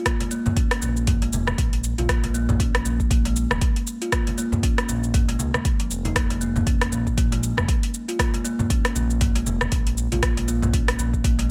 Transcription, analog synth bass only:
0, 0, Header, 1, 2, 480
1, 0, Start_track
1, 0, Key_signature, -5, "minor"
1, 0, Tempo, 508475
1, 53, Time_signature, 4, 2, 24, 8
1, 10860, End_track
2, 0, Start_track
2, 0, Title_t, "Analog synth bass"
2, 0, Program_c, 0, 38
2, 773, Note_on_c, 0, 34, 98
2, 1221, Note_off_c, 0, 34, 0
2, 1254, Note_on_c, 0, 29, 82
2, 1453, Note_off_c, 0, 29, 0
2, 1493, Note_on_c, 0, 34, 90
2, 1828, Note_off_c, 0, 34, 0
2, 1871, Note_on_c, 0, 34, 84
2, 2661, Note_off_c, 0, 34, 0
2, 2692, Note_on_c, 0, 34, 93
2, 3267, Note_off_c, 0, 34, 0
2, 3310, Note_on_c, 0, 29, 89
2, 3392, Note_off_c, 0, 29, 0
2, 4611, Note_on_c, 0, 34, 97
2, 5060, Note_off_c, 0, 34, 0
2, 5092, Note_on_c, 0, 37, 83
2, 5204, Note_off_c, 0, 37, 0
2, 5573, Note_on_c, 0, 29, 88
2, 6501, Note_off_c, 0, 29, 0
2, 6534, Note_on_c, 0, 34, 93
2, 7108, Note_off_c, 0, 34, 0
2, 7153, Note_on_c, 0, 29, 89
2, 7234, Note_off_c, 0, 29, 0
2, 8454, Note_on_c, 0, 34, 99
2, 8901, Note_off_c, 0, 34, 0
2, 8934, Note_on_c, 0, 29, 93
2, 9133, Note_off_c, 0, 29, 0
2, 9175, Note_on_c, 0, 34, 92
2, 9508, Note_off_c, 0, 34, 0
2, 9553, Note_on_c, 0, 34, 86
2, 10342, Note_off_c, 0, 34, 0
2, 10372, Note_on_c, 0, 34, 101
2, 10860, Note_off_c, 0, 34, 0
2, 10860, End_track
0, 0, End_of_file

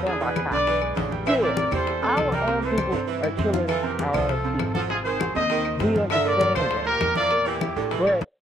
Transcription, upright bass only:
0, 0, Header, 1, 2, 480
1, 0, Start_track
1, 0, Tempo, 302267
1, 100, Time_signature, 4, 2, 24, 8
1, 13101, End_track
2, 0, Start_track
2, 0, Title_t, "Upright bass"
2, 0, Program_c, 0, 32
2, 0, Note_on_c, 0, 40, 95
2, 728, Note_off_c, 0, 40, 0
2, 807, Note_on_c, 0, 35, 91
2, 1483, Note_off_c, 0, 35, 0
2, 1526, Note_on_c, 0, 33, 92
2, 2645, Note_off_c, 0, 33, 0
2, 2728, Note_on_c, 0, 40, 94
2, 3403, Note_off_c, 0, 40, 0
2, 3453, Note_on_c, 0, 36, 97
2, 4568, Note_off_c, 0, 36, 0
2, 4650, Note_on_c, 0, 43, 91
2, 5323, Note_off_c, 0, 43, 0
2, 5368, Note_on_c, 0, 41, 98
2, 6485, Note_off_c, 0, 41, 0
2, 6574, Note_on_c, 0, 36, 94
2, 7245, Note_off_c, 0, 36, 0
2, 7294, Note_on_c, 0, 32, 97
2, 8408, Note_off_c, 0, 32, 0
2, 8497, Note_on_c, 0, 39, 99
2, 9166, Note_off_c, 0, 39, 0
2, 9204, Note_on_c, 0, 43, 98
2, 10323, Note_off_c, 0, 43, 0
2, 10414, Note_on_c, 0, 38, 95
2, 11085, Note_off_c, 0, 38, 0
2, 11130, Note_on_c, 0, 40, 97
2, 12246, Note_off_c, 0, 40, 0
2, 12325, Note_on_c, 0, 33, 94
2, 13001, Note_off_c, 0, 33, 0
2, 13046, Note_on_c, 0, 38, 105
2, 13101, Note_off_c, 0, 38, 0
2, 13101, End_track
0, 0, End_of_file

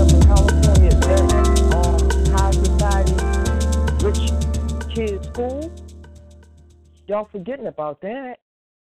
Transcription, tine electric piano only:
0, 0, Header, 1, 2, 480
1, 0, Start_track
1, 0, Tempo, 540541
1, 1150, Time_signature, 4, 2, 24, 8
1, 7417, End_track
2, 0, Start_track
2, 0, Title_t, "Tine electric piano"
2, 0, Program_c, 0, 4
2, 0, Control_c, 0, 64, 127
2, 0, Note_on_c, 0, 60, 90
2, 0, Note_on_c, 0, 64, 84
2, 0, Note_on_c, 0, 65, 86
2, 0, Note_on_c, 0, 74, 98
2, 898, Note_off_c, 0, 60, 0
2, 898, Note_on_c, 0, 60, 86
2, 908, Note_off_c, 0, 64, 0
2, 908, Note_on_c, 0, 64, 81
2, 917, Note_off_c, 0, 65, 0
2, 917, Note_on_c, 0, 65, 84
2, 927, Note_on_c, 0, 67, 97
2, 1101, Note_off_c, 0, 60, 0
2, 1106, Note_off_c, 0, 64, 0
2, 1110, Note_off_c, 0, 65, 0
2, 1115, Note_off_c, 0, 67, 0
2, 1139, Note_on_c, 0, 57, 87
2, 1148, Note_on_c, 0, 65, 82
2, 1157, Note_on_c, 0, 67, 80
2, 1163, Control_c, 0, 64, 0
2, 1167, Note_on_c, 0, 75, 80
2, 1168, Note_off_c, 0, 74, 0
2, 1222, Note_off_c, 0, 75, 0
2, 1225, Note_on_c, 0, 76, 98
2, 1327, Control_c, 0, 64, 127
2, 1917, Note_off_c, 0, 57, 0
2, 1922, Note_off_c, 0, 65, 0
2, 1926, Note_off_c, 0, 67, 0
2, 1960, Note_off_c, 0, 76, 0
2, 2818, Note_on_c, 0, 57, 86
2, 2828, Note_on_c, 0, 65, 83
2, 2837, Note_on_c, 0, 67, 80
2, 2847, Note_on_c, 0, 79, 99
2, 3021, Note_off_c, 0, 57, 0
2, 3026, Note_off_c, 0, 65, 0
2, 3030, Note_off_c, 0, 67, 0
2, 3035, Note_off_c, 0, 79, 0
2, 3057, Note_on_c, 0, 58, 86
2, 3067, Note_on_c, 0, 62, 80
2, 3077, Note_on_c, 0, 69, 80
2, 3081, Control_c, 0, 64, 0
2, 3086, Note_on_c, 0, 72, 97
2, 3215, Control_c, 0, 64, 127
2, 3836, Note_off_c, 0, 58, 0
2, 3841, Note_off_c, 0, 62, 0
2, 3846, Note_off_c, 0, 69, 0
2, 3851, Note_off_c, 0, 72, 0
2, 4738, Note_on_c, 0, 54, 75
2, 4747, Note_on_c, 0, 63, 86
2, 4757, Note_on_c, 0, 65, 86
2, 4760, Control_c, 0, 64, 0
2, 4766, Note_on_c, 0, 74, 103
2, 4796, Note_on_c, 0, 55, 96
2, 4807, Note_off_c, 0, 54, 0
2, 4899, Control_c, 0, 64, 127
2, 5521, Note_off_c, 0, 63, 0
2, 5526, Note_off_c, 0, 65, 0
2, 5531, Note_off_c, 0, 74, 0
2, 5545, Note_off_c, 0, 55, 0
2, 6659, Note_on_c, 0, 55, 89
2, 6668, Note_on_c, 0, 63, 76
2, 6678, Note_on_c, 0, 65, 78
2, 6688, Note_on_c, 0, 77, 90
2, 6861, Note_off_c, 0, 55, 0
2, 6866, Note_off_c, 0, 63, 0
2, 6870, Note_off_c, 0, 65, 0
2, 6875, Note_off_c, 0, 77, 0
2, 6921, Control_c, 0, 64, 0
2, 7417, End_track
0, 0, End_of_file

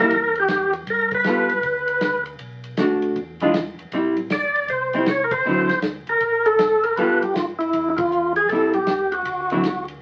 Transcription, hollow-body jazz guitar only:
0, 0, Header, 1, 2, 480
1, 0, Start_track
1, 0, Tempo, 380952
1, 1104, Time_signature, 4, 2, 24, 8
1, 12623, End_track
2, 0, Start_track
2, 0, Title_t, "Hollow-body jazz guitar"
2, 0, Program_c, 0, 26
2, 0, Note_on_c, 0, 55, 55
2, 0, Note_on_c, 0, 58, 63
2, 10, Note_on_c, 0, 64, 66
2, 135, Note_off_c, 0, 55, 0
2, 139, Note_off_c, 0, 58, 0
2, 144, Note_off_c, 0, 64, 0
2, 1583, Note_on_c, 0, 55, 45
2, 1593, Note_on_c, 0, 59, 49
2, 1593, Note_on_c, 0, 65, 49
2, 1593, Note_on_c, 0, 69, 50
2, 1863, Note_off_c, 0, 55, 0
2, 1868, Note_off_c, 0, 59, 0
2, 1868, Note_off_c, 0, 65, 0
2, 1868, Note_off_c, 0, 69, 0
2, 3511, Note_on_c, 0, 57, 47
2, 3520, Note_on_c, 0, 62, 51
2, 3528, Note_on_c, 0, 66, 50
2, 3987, Note_off_c, 0, 57, 0
2, 3991, Note_off_c, 0, 62, 0
2, 3995, Note_off_c, 0, 66, 0
2, 4302, Note_on_c, 0, 52, 54
2, 4311, Note_on_c, 0, 56, 63
2, 4312, Note_on_c, 0, 62, 63
2, 4321, Note_on_c, 0, 65, 67
2, 4450, Note_off_c, 0, 52, 0
2, 4454, Note_off_c, 0, 56, 0
2, 4455, Note_off_c, 0, 62, 0
2, 4459, Note_off_c, 0, 65, 0
2, 4957, Note_on_c, 0, 55, 50
2, 4968, Note_on_c, 0, 60, 48
2, 4969, Note_on_c, 0, 64, 46
2, 5231, Note_off_c, 0, 55, 0
2, 5236, Note_off_c, 0, 60, 0
2, 5236, Note_off_c, 0, 64, 0
2, 6225, Note_on_c, 0, 55, 56
2, 6233, Note_on_c, 0, 60, 63
2, 6243, Note_on_c, 0, 64, 67
2, 6372, Note_off_c, 0, 55, 0
2, 6376, Note_off_c, 0, 60, 0
2, 6380, Note_off_c, 0, 64, 0
2, 6869, Note_on_c, 0, 50, 46
2, 6879, Note_on_c, 0, 60, 52
2, 6881, Note_on_c, 0, 54, 54
2, 6886, Note_on_c, 0, 64, 56
2, 7147, Note_off_c, 0, 50, 0
2, 7152, Note_off_c, 0, 60, 0
2, 7153, Note_off_c, 0, 54, 0
2, 7156, Note_off_c, 0, 64, 0
2, 8797, Note_on_c, 0, 55, 63
2, 8798, Note_on_c, 0, 59, 59
2, 8806, Note_on_c, 0, 65, 65
2, 8807, Note_on_c, 0, 69, 67
2, 9071, Note_off_c, 0, 55, 0
2, 9072, Note_off_c, 0, 59, 0
2, 9076, Note_off_c, 0, 65, 0
2, 9077, Note_off_c, 0, 69, 0
2, 10729, Note_on_c, 0, 55, 46
2, 10739, Note_on_c, 0, 60, 56
2, 10744, Note_on_c, 0, 64, 54
2, 10998, Note_off_c, 0, 55, 0
2, 11003, Note_off_c, 0, 60, 0
2, 11005, Note_off_c, 0, 64, 0
2, 11987, Note_on_c, 0, 50, 53
2, 11995, Note_on_c, 0, 60, 56
2, 11997, Note_on_c, 0, 54, 55
2, 12003, Note_on_c, 0, 64, 59
2, 12134, Note_off_c, 0, 50, 0
2, 12138, Note_off_c, 0, 60, 0
2, 12139, Note_off_c, 0, 54, 0
2, 12142, Note_off_c, 0, 64, 0
2, 12623, End_track
0, 0, End_of_file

